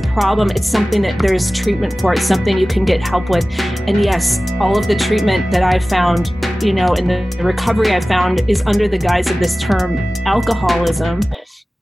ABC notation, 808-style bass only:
X:1
M:4/4
L:1/8
Q:"Swing 16ths" 1/4=169
K:Bm
V:1 name="808-style bass" clef=bass
B,,,3 D,,4 B,,,- | B,,,3 D,,4 B,,, | B,,,3 D,,4 B,,,- | B,,,3 D,,4- D,, |
B,,,3 D,,4 B,,,- | B,,,3 D,,4 B,,, | B,,,3 D,,4 B,,,- | B,,,3 B,,,4- B,,, |]